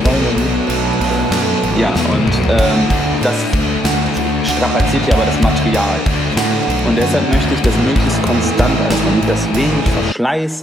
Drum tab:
CC |x-x-x-x-x-x-----|x-x-x-x-x-x-x-x-|x-x-x-x-x-x-x-x-|x-x-x-x-x-x-x-x-|
SD |--------o---o---|--------o-------|--------o-------|--------o-------|
T1 |-------------o--|----------------|----------------|----------------|
T2 |--------------o-|----------------|----------------|----------------|
FT |---------------o|----------------|----------------|----------------|
BD |o---------------|o-o---o-------o-|o-o---o-------o-|o-o---o-------o-|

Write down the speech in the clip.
reiner, ne? Ja, und ähm, das strapaziert ja aber das Material. Und deshalb möchte ich das möglichst konstant alles, damit das wenig Verschleiß